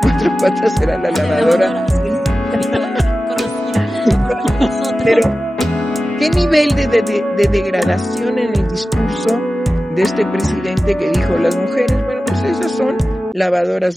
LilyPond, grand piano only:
\new Staff \with { instrumentName = "Grand piano" } { \time 6/8 \key fis \minor \tempo 4. = 54 <fis b cis' d' gis'>4 r8 <fis b cis' d' e' fis'>4 r8 | <a b cis' e' gis'>4 r8 <b cis' e' a' b'>4 r8 | <gis b cis' e' gis'>4 r8 <gis b cis' d' e' gis'>4 r8 | <a b cis' e' gis'>4 r8 <a b cis' e' fis'>4 r8 |
<fis b cis' d' gis'>4 r8 <fis b cis' d' e'>4 r8 | <gis a b cis' e' gis'>4 r8 <a b cis' e' gis''>4 r8 | }